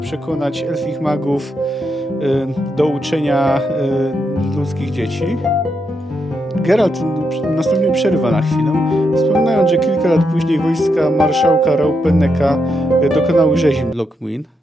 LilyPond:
\new Staff \with { instrumentName = "Nylon-string guitar" } { \time 3/4 \key c \major \tempo 4 = 93 << { \tuplet 3/2 { r4 c''8 } r2 | \key c \minor r4 \tuplet 3/2 { r4 ees''8 } r4 | r4 \tuplet 3/2 { r4 f''8 } r4 | r4 \tuplet 3/2 { r4 ees''8 } r4 |
r4 \tuplet 3/2 { r4 g''8 } r4 | \key c \major r4 \tuplet 3/2 { r4 g''8 } r4 | r4 \tuplet 3/2 { r4 d''8 } r4 | } \\ { \tuplet 3/2 { c8 e'4 c'8 g8 c'8 c''8 e'8 g8 } | \tuplet 3/2 { c8 g8 c'8 ees'8 c''4 c''8 c'8 g8 } | \tuplet 3/2 { g,8 d8 b8 f'8 b'4 b'8 b8 d8 } | \tuplet 3/2 { c8 g8 c'8 ees'8 c''4 c''8 c'8 g8 } |
\tuplet 3/2 { ees8 ees'8 c'8 g'8 c''4 c''8 c'8 ees'8 } | \tuplet 3/2 { e8 e'8 c'8 g'8 c''4 c''8 c'8 e'8 } | \tuplet 3/2 { f,8 c8 c'8 d'8 c''4 c''8 c'8 c8 } | } >> }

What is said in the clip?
przekonać elfich magów y, do uczenia ludzkich dzieci. Geralt następnie przerywa na chwilę, wspominając, że kilka lat później wojska marszałka Raupeneka e, dokonały rzezim Lockmuin.